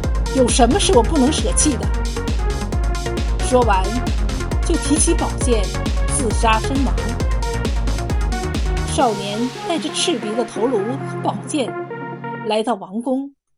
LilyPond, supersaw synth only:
\new Staff \with { instrumentName = "Supersaw synth" } { \time 4/4 \key bes \minor \tempo 4 = 134 c''16 r16 bes'8 r4 aes'16 r16 bes'8 r16 c''8 r16 | bes'8 r16 bes'16 r16 aes'8 r16 f'8 r16 f'8 r16 ges'16 r16 | aes'16 r16 f'8 r4 f'16 r16 bes'8 r16 bes'8 r16 | des''8 r16 des''16 r16 des''8 r16 bes'8 r16 aes'8 r16 bes'16 r16 |
c''16 r16 bes'8 r4 aes'16 r16 ges'8 r16 ges'8 r16 | bes'8 r16 bes'16 r16 aes'8 r16 f'8 r16 f'8 r16 ges'16 r16 | aes'16 r16 f'8 r4 f'16 r16 bes'8 r16 bes'8 r16 | }